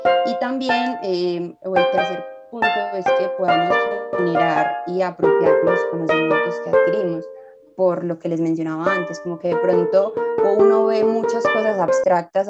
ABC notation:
X:1
M:4/4
L:1/8
Q:1/4=140
K:Fmix
V:1 name="Steel pan"
[cf]3 [fa]4 z | [cg] [eg]3 [fa]2 [cg]2 | [df] [Bd]2 [Bd] [df] [f_a]2 z | [GB] [Ac] [Bd]2 [Be] [Bd]2 [Ac]- |
[Ac]6 z2 | z d3 B A2 B | A G2 A B d2 c |]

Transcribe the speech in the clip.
Y también, eh, o el tercer punto es que podamos generar y apropiar los conocimientos que adquirimos por lo que les mencionaba antes, como que de pronto uno ve muchas cosas abstractas